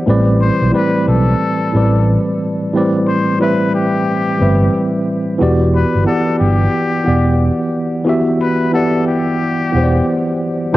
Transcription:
0.06 0.49 A1 loud
0.06 0.66 A2 medium
0.06 0.66 E3 medium
0.06 0.67 G3 medium
0.06 0.67 C4 medium
0.06 0.68 B4 medium
0.10 0.68 D5 loud
0.41 0.71 C5 medium
0.62 0.71 B1 medium
0.71 1.62 A2 medium
0.71 1.62 E3 medium
0.71 1.63 G3 medium
0.71 1.63 C4 medium
0.71 1.04 B4 medium
0.71 1.63 B4 medium
0.76 1.64 D5 medium
1.08 1.33 B1 medium
1.08 2.24 A4 medium
1.72 2.16 A1 loud
1.72 2.62 A2 medium
1.72 2.63 E3 medium
1.72 2.63 G3 medium
1.72 2.64 C4 medium
1.72 2.64 B4 medium
1.77 2.65 D5 medium
2.73 3.33 A2 medium
2.73 3.33 E3 medium
2.73 3.34 G3 medium
2.73 3.34 C4 medium
2.73 3.35 B4 medium
2.77 3.35 D5 loud
3.07 3.37 C5 medium
3.38 4.29 A2 medium
3.38 4.29 E3 medium
3.38 4.30 G3 medium
3.38 4.30 C4 medium
3.38 3.71 B4 medium
3.38 4.31 B4 medium
3.43 4.31 E5 medium
3.75 4.91 G4 medium
4.38 4.67 G1 medium
4.38 5.28 A2 medium
4.38 5.29 E3 medium
4.38 5.29 G3 medium
4.38 5.30 C4 medium
4.38 5.30 B4 medium
4.42 5.31 E5 medium
5.38 5.83 E1 loud
5.38 5.99 E3 medium
5.38 5.99 B3 medium
5.38 6.00 F#4 medium
5.38 6.01 G4 medium
5.43 6.01 D5 loud
5.75 6.05 B4 medium
5.95 6.05 G1 medium
6.05 6.95 E3 medium
6.05 6.96 B3 medium
6.05 6.97 G4 medium
6.05 6.37 A4 medium
6.05 6.96 F#5 medium
6.09 6.97 D5 medium
6.39 6.67 G1 loud
6.39 7.57 G4 medium
7.04 7.49 E1 medium
7.04 7.95 E3 medium
7.04 7.95 B3 medium
7.04 7.96 G4 medium
7.04 7.96 F#5 medium
7.08 7.97 D5 medium
8.05 8.65 E3 medium
8.05 8.66 B3 medium
8.05 8.67 F#4 medium
8.05 8.67 G4 medium
8.09 8.68 E5 loud
8.41 8.71 B4 medium
8.72 9.62 E3 medium
8.72 9.63 B3 medium
8.72 9.64 G4 medium
8.72 9.04 A4 medium
8.72 9.63 F#5 medium
8.76 9.64 D5 medium
9.07 10.24 G4 medium
9.72 10.00 E1 medium
9.72 10.62 E3 medium
9.72 10.63 B3 medium
9.72 10.64 G4 medium
9.72 10.63 F#5 medium
9.77 9.83 C5 medium
9.83 10.68 D5 medium
10.72 10.77 A2 loud
10.72 10.77 E3 medium

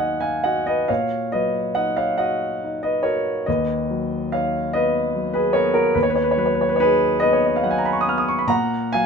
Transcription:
0.00 0.82 D#2 medium
0.00 0.91 F#3 soft
0.00 0.91 D#4 soft
0.00 0.26 F#4 soft
0.00 0.44 D#5 medium
0.00 0.22 F5 medium
0.00 0.44 F#5 medium
0.00 0.20 G#5 medium
0.00 0.91 A#5 medium
0.20 0.43 F5 medium
0.20 0.44 G#5 medium
0.44 1.16 F#4 soft
0.44 0.65 D#5 medium
0.44 0.66 F#5 medium
0.66 0.88 B4 medium
0.66 0.89 D#5 medium
0.88 1.58 A#2 soft
0.88 1.30 C#5 medium
0.88 1.32 F5 medium
1.32 2.01 F#3 soft
1.32 1.72 B4 medium
1.32 1.73 D#5 medium
1.75 2.43 D#4 soft
1.75 1.95 D#5 medium
1.75 1.96 F#5 medium
1.97 2.17 C#5 medium
1.97 2.17 F5 medium
2.18 2.87 F#4 medium
2.18 2.78 D#5 medium
2.18 2.82 F#5 medium
2.64 3.31 D#4 soft
2.83 3.03 B4 medium
2.83 3.04 D#5 medium
3.03 3.48 F#4 medium
3.03 3.44 A#4 medium
3.03 3.46 C#5 medium
3.46 5.92 D#2 medium
3.46 4.29 B4 medium
3.46 4.32 D#5 medium
3.91 4.58 F#3 medium
4.32 5.00 D#4 soft
4.32 4.72 C#5 medium
4.32 4.74 F5 medium
4.73 5.40 B3 medium
4.73 5.31 B4 medium
4.73 5.34 D#5 medium
5.15 5.79 F#3 soft
5.34 5.53 G#4 medium
5.34 5.54 B4 medium
5.53 6.20 B3 medium
5.53 5.72 A#4 medium
5.53 5.74 C#5 medium
5.74 5.94 F#4 medium
5.74 5.95 A#4 medium
5.95 8.46 D#2 medium
5.95 6.02 B4 medium
6.03 6.10 C#5 medium
6.10 6.17 B4 medium
6.16 6.23 C#5 medium
6.24 6.31 B4 medium
6.31 6.38 C#5 medium
6.37 7.05 F#3 medium
6.37 6.46 B4 medium
6.46 6.53 C#5 medium
6.54 6.61 B4 medium
6.61 6.68 C#5 medium
6.69 6.76 B4 medium
6.76 6.83 C#5 medium
6.80 7.47 D#4 medium
6.80 7.19 G#4 medium
6.80 7.20 B4 loud
7.20 7.89 B3 medium
7.20 7.35 B4 medium
7.20 7.35 D#5 loud
7.33 7.46 C#5 medium
7.46 7.57 D#5 medium
7.56 7.66 F5 medium
7.64 8.32 F#3 medium
7.64 7.73 F#5 medium
7.71 7.80 G#5 medium
7.78 7.87 A#5 medium
7.85 7.94 B5 medium
7.93 8.01 C#6 medium
8.01 8.10 D#6 medium
8.07 8.50 B3 medium
8.07 8.19 F6 medium
8.18 8.28 D#6 medium
8.28 8.39 C#6 medium
8.39 8.49 B5 medium
8.47 9.05 A#2 medium
8.47 8.91 F#5 medium
8.47 8.93 A#5 loud
8.93 9.05 F#3 medium
8.93 9.05 F5 medium
8.93 9.05 G#5 loud

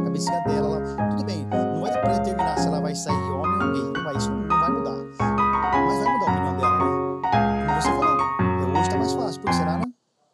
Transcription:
0.00 0.22 F3 soft
0.00 0.22 G#3 soft
0.00 0.22 C#4 soft
0.00 0.26 G#5 medium
0.00 0.29 C#6 medium
0.27 0.95 F5 medium
0.27 0.98 A#5 medium
0.45 0.88 C#2 medium
0.45 0.88 C#3 medium
0.98 1.44 G#2 medium
0.98 1.48 D#5 medium
0.98 1.51 G#5 medium
1.52 1.81 F#3 soft
1.52 1.81 G#3 soft
1.52 1.81 C4 soft
1.52 1.84 D#5 medium
1.52 1.84 F#5 medium
1.86 1.93 D#5 medium
1.86 1.95 F#5 medium
1.94 2.04 C5 medium
1.94 2.04 D#5 medium
2.03 2.49 C#2 medium
2.03 2.37 C#5 soft
2.03 2.39 F5 medium
2.39 2.56 F#5 medium
2.39 2.57 A#5 medium
2.56 2.85 F3 soft
2.56 2.86 G#3 soft
2.56 2.86 C#4 soft
2.56 3.07 F5 soft
2.56 3.10 G#5 medium
3.09 3.54 F#2 medium
3.09 3.43 A#5 medium
3.09 3.45 C#6 medium
3.44 3.62 C6 medium
3.44 3.62 D#6 medium
3.60 3.90 C#3 soft
3.60 3.90 A#3 soft
3.60 3.91 C#4 medium
3.60 3.94 C#6 medium
3.60 3.95 F6 medium
3.95 4.47 C#6 medium
3.95 4.50 F#6 medium
4.15 4.60 C#2 medium
4.50 5.18 A#5 medium
4.50 5.21 D#6 medium
4.67 4.97 C#3 soft
4.67 4.97 A#3 soft
4.67 4.97 C#4 soft
5.20 5.65 C#2 medium
5.20 5.37 G#5 medium
5.20 5.37 C#6 medium
5.38 5.54 B5 medium
5.38 5.55 D#6 medium
5.53 5.61 A#5 medium
5.53 5.64 C#6 medium
5.62 5.73 F#5 medium
5.62 5.73 A#5 medium
5.73 6.02 C#3 medium
5.73 6.03 C#4 soft
5.73 6.03 F4 soft
5.73 6.06 G#5 medium
5.73 6.04 B5 loud
6.06 6.26 G#5 medium
6.06 6.26 B5 medium
6.27 6.72 F#2 medium
6.27 6.61 F#5 medium
6.27 6.63 A#5 medium
6.63 6.80 C6 medium
6.63 6.80 D#6 medium
6.79 7.08 C#3 soft
6.79 7.09 C#4 medium
6.79 7.09 F#4 medium
6.79 7.21 A#5 medium
6.79 7.23 C#6 medium
7.24 7.33 F#5 medium
7.24 7.33 A#5 medium
7.32 7.78 C#2 medium
7.32 7.66 F5 medium
7.32 7.68 G#5 loud
7.68 7.86 F#5 medium
7.68 7.86 A#5 medium
7.85 8.14 C#3 medium
7.85 8.14 C#4 soft
7.85 8.15 F4 medium
7.85 8.02 G#5 medium
7.85 8.02 C6 loud
8.02 8.19 C6 medium
8.02 8.20 D#6 loud
8.19 8.71 A#5 medium
8.19 8.74 C#6 loud
8.39 8.84 F#2 medium
8.75 9.42 F#5 medium
8.75 9.46 A#5 loud
8.94 9.22 C#3 soft
8.94 9.22 C#4 medium
8.94 9.23 F#4 medium
9.47 9.84 F2 medium
9.47 9.80 G#5 medium
9.47 9.82 C6 loud

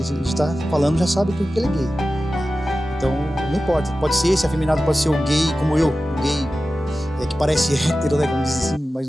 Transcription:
0.00 0.22 E2 loud
0.00 0.25 E3 medium
0.00 0.25 G3 medium
0.00 1.67 G3 medium
0.00 0.25 B3 medium
0.00 1.67 B3 soft
0.00 0.24 E4 medium
0.00 1.67 E4 medium
0.00 1.67 G4 medium
0.00 1.67 G5 medium
0.25 0.91 E2 loud
0.25 0.59 E3 soft
0.25 0.60 G3 medium
0.25 0.59 B3 medium
0.25 0.60 E4 medium
0.60 0.95 E2 medium
0.60 0.95 B2 medium
0.60 0.95 E3 medium
0.60 0.95 G3 medium
0.60 0.95 B3 medium
0.60 0.93 E4 medium
0.95 1.61 E2 medium
0.95 1.28 E3 soft
0.95 1.29 G3 soft
0.95 1.29 B3 soft
0.95 1.30 E4 medium
1.29 1.65 E3 medium
1.29 1.65 G3 medium
1.29 1.64 B3 medium
1.29 1.63 E4 medium
1.64 3.00 C2 medium
1.64 4.39 E3 medium
1.64 1.98 G3 soft
1.64 4.40 C4 soft
1.64 1.98 D4 medium
1.64 4.40 D4 medium
1.64 1.99 E4 medium
1.99 2.34 C3 medium
1.99 2.34 E3 medium
1.99 2.35 G3 medium
1.99 2.34 D4 medium
1.99 2.33 E4 medium
1.99 2.33 G4 medium
1.99 2.35 G5 medium
2.33 2.69 G3 soft
2.33 2.69 D4 medium
2.33 2.69 E4 medium
2.33 2.67 F#4 medium
2.33 2.70 F#5 medium
2.67 3.04 E3 medium
2.67 3.04 G3 medium
2.67 3.03 D4 medium
2.67 3.35 G4 medium
2.67 3.34 G5 medium
2.71 3.02 E4 medium
3.04 3.70 C2 loud
3.04 3.37 G3 soft
3.04 3.38 D4 medium
3.04 3.38 E4 medium
3.37 3.74 C3 medium
3.37 3.74 E3 medium
3.37 3.74 G3 medium
3.37 3.73 D4 medium
3.37 3.72 E4 medium
3.37 4.05 G4 medium
3.37 4.10 G5 loud
3.73 4.40 C2 medium
3.73 4.07 G3 soft
3.73 4.08 D4 medium
3.73 4.08 E4 medium
4.07 4.43 E3 medium
4.07 4.44 G3 medium
4.07 4.43 D4 medium
4.07 4.42 E4 medium
4.07 4.58 B4 medium
4.07 4.57 B5 loud
4.43 4.76 C2 medium
4.43 4.78 G3 soft
4.43 4.77 D4 medium
4.43 4.78 E4 medium
4.76 5.79 D2 loud
4.76 5.13 D3 medium
4.76 5.13 A3 medium
4.76 5.13 D4 medium
4.76 5.11 E4 medium
4.76 5.12 G4 medium
4.76 5.14 E5 medium
5.12 5.47 A3 soft
5.12 5.48 D4 medium
5.12 5.46 D4 medium
5.12 5.48 G4 medium
5.12 5.49 D5 medium
5.47 5.83 D3 medium
5.47 5.82 A3 medium
5.47 5.81 C4 medium
5.47 5.81 D4 medium
5.47 5.81 G4 medium
5.47 5.84 C5 medium
5.82 6.49 D2 medium
5.82 7.53 G3 medium
5.82 6.17 A3 medium
5.82 6.16 A3 soft
5.82 6.16 B3 medium
5.82 6.16 D4 soft
5.82 7.54 D4 medium
5.82 6.17 G4 medium
5.82 6.18 B4 medium
6.17 6.52 D3 medium
6.17 6.53 A3 medium
6.17 7.19 A3 medium
6.17 6.52 D4 medium
6.17 6.51 G4 medium
6.17 7.18 A4 medium
6.52 7.18 D2 medium
6.52 6.86 A3 soft
6.52 6.86 D4 medium
6.52 6.87 G4 medium
6.87 7.22 D3 medium
6.87 7.22 A3 medium
6.87 7.22 D4 medium
6.87 7.21 G4 medium
7.22 7.55 D2 medium
7.22 7.57 A3 soft
7.22 7.57 D4 soft
7.22 7.57 G4 medium
7.55 8.58 E2 loud
7.55 7.92 E2 medium
7.55 7.93 B2 medium
7.55 7.92 E3 medium
7.55 7.92 G3 medium
7.55 7.91 B3 medium
7.55 7.90 G4 medium
7.55 7.92 B4 medium
7.90 8.25 E3 soft
7.90 8.26 G3 soft
7.90 8.26 B3 soft
7.90 8.25 E4 medium
7.90 8.27 G4 medium
7.90 8.27 E5 medium
8.23 8.62 E3 medium
8.23 8.62 G3 medium
8.23 8.78 G5 loud
8.27 8.61 B3 medium
8.27 8.78 G4 medium
8.27 8.60 G4 medium
8.62 8.78 E2 medium
8.62 8.78 E3 soft
8.62 8.78 G3 medium
8.62 8.78 G3 soft
8.62 8.78 B3 soft
8.62 8.78 E4 medium
8.62 8.78 G4 medium

